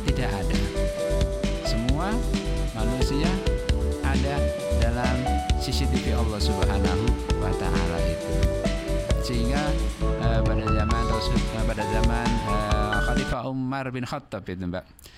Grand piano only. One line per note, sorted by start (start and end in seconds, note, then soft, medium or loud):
0.07 0.71 B4 medium
0.74 0.96 D5 medium
0.97 1.68 D5 medium
1.65 3.05 E5 loud
3.00 3.47 A4 medium
3.45 4.32 B4 loud
4.36 4.57 D5 loud
4.58 5.05 D5 loud
5.03 5.27 E5 loud
5.26 6.66 F#5 loud
6.61 6.85 B4 medium
6.84 7.27 A4 medium
7.29 7.53 A4 medium
7.51 7.75 G4 medium
7.74 7.98 B4 medium
7.96 8.39 D5 loud
8.41 8.65 D5 medium
8.64 8.88 E5 medium
8.87 9.11 D5 medium
9.09 10.41 C#5 medium
10.67 10.91 E6 loud
10.89 11.13 C#6 loud
11.12 11.55 B5 medium
11.80 12.23 A5 medium
12.25 12.47 A5 medium
12.47 12.71 C#6 medium
12.70 12.94 D6 loud
12.92 13.33 F#6 loud